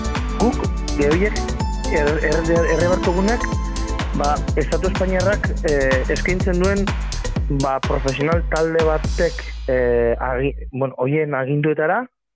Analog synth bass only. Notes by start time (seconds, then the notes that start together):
0.05 B1
0.40 B1
0.52 B1
0.88 A1
1.00 A1
1.36 B1
1.48 B1
1.84 A1
1.96 A1
2.32 A1
2.44 A1
2.80 A2
2.92 A1
3.28 A1
3.40 G1
3.76 A1
3.88 A1
4.24 A1
4.36 A1
4.72 A1
4.85 A1
5.20 A2
5.32 A1
5.68 E1
5.80 E1
6.16 E1
6.28 E1
6.64 E2
6.76 E1
7.12 E1
7.24 D1
9.04 A1